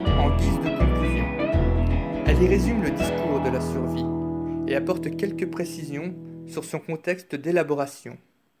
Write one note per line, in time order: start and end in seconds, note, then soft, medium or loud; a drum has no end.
0.05 0.49 E1 medium
0.05 0.30 E2 medium
0.05 0.28 E2 medium
0.05 0.30 B2 medium
0.05 0.28 B2 medium
0.05 0.30 E3 medium
0.05 0.30 G#3 loud
0.05 0.29 D4 medium
0.05 0.28 E4 loud
0.05 0.66 D5 medium
0.29 0.42 E2 medium
0.29 0.43 B2 medium
0.29 0.41 E3 soft
0.29 0.41 G#3 soft
0.29 0.42 D4 medium
0.29 0.42 E4 medium
0.42 0.65 E2 loud
0.42 0.65 C#3 loud
0.42 0.66 E3 medium
0.42 0.66 G#3 medium
0.42 0.66 D4 medium
0.42 0.65 E4 medium
0.66 0.79 E2 medium
0.66 0.79 C#3 medium
0.66 0.79 E3 soft
0.66 0.79 G#3 soft
0.66 0.79 D4 medium
0.66 0.79 E4 medium
0.66 0.79 E5 loud
0.66 muted upright bass stroke medium
0.79 1.22 B1 medium
0.79 1.03 E2 medium
0.79 1.01 E2 medium
0.79 1.03 B2 medium
0.79 1.02 B2 medium
0.79 1.03 E3 medium
0.79 1.03 G#3 medium
0.79 1.02 D4 medium
0.79 1.01 E4 medium
0.79 1.04 D5 loud
1.02 1.16 E2 medium
1.02 1.16 B2 medium
1.02 1.14 E3 soft
1.02 1.15 G#3 soft
1.02 1.15 D4 medium
1.02 1.16 E4 medium
1.02 1.37 B4 medium
1.15 1.38 E2 loud
1.15 1.38 C#3 loud
1.15 1.40 E3 medium
1.15 1.39 G#3 medium
1.15 1.39 D4 medium
1.15 1.38 E4 medium
1.39 1.52 E2 medium
1.39 1.53 C#3 medium
1.39 1.51 E3 soft
1.39 1.52 G#3 medium
1.39 1.52 D4 medium
1.39 1.52 E4 medium
1.39 2.59 E5 medium
1.39 muted upright bass stroke medium
1.52 1.96 E1 medium
1.52 1.76 E2 medium
1.52 1.75 E2 medium
1.52 1.76 B2 medium
1.52 1.75 B2 medium
1.52 1.76 E3 medium
1.52 1.76 G#3 medium
1.52 1.76 D4 medium
1.52 1.75 E4 loud
1.76 1.89 E2 medium
1.76 1.89 B2 medium
1.76 1.88 E3 soft
1.76 1.89 G#3 medium
1.76 1.89 D4 medium
1.76 1.90 E4 medium
1.89 2.12 E2 loud
1.89 2.12 C#3 loud
1.89 2.13 E3 medium
1.89 2.13 G#3 medium
1.89 2.12 D4 medium
1.89 2.11 E4 medium
2.12 2.26 E2 medium
2.12 2.26 C#3 medium
2.12 2.25 E3 soft
2.12 2.25 G#3 medium
2.12 2.25 D4 medium
2.12 2.26 E4 medium
2.12 muted upright bass stroke medium
2.25 2.69 B1 medium
2.25 2.50 E2 medium
2.25 2.49 E2 medium
2.25 2.50 B2 medium
2.25 2.49 B2 medium
2.25 2.50 E3 medium
2.25 2.49 G#3 medium
2.25 2.49 D4 loud
2.25 2.48 E4 loud
2.49 2.63 E2 medium
2.49 2.63 B2 medium
2.49 2.61 E3 soft
2.49 2.62 G#3 soft
2.49 2.62 D4 medium
2.49 2.63 E4 medium
2.62 2.85 E2 medium
2.62 2.85 C#3 loud
2.62 2.87 E3 medium
2.62 2.86 G#3 medium
2.62 2.86 D4 medium
2.62 2.85 E4 medium
2.86 2.99 E2 medium
2.86 2.99 C#3 loud
2.86 3.01 E3 soft
2.86 3.00 G#3 soft
2.86 3.00 D4 medium
2.86 3.00 E4 medium
2.86 muted upright bass stroke medium
2.98 6.61 E2 medium
2.98 6.59 E2 medium
2.98 6.63 B2 medium
2.98 6.63 E3 loud
2.98 6.65 E3 medium
2.98 6.65 B3 loud
2.98 6.59 E5 medium
3.02 6.67 G#3 loud
3.02 6.66 D4 loud
3.02 6.68 D4 loud
3.02 6.67 G#4 loud
3.07 6.70 E4 loud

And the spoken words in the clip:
en guise de conclusion. Elle y résume le discours de la survie et apporte quelques précisions sur son contexte d'élaboration.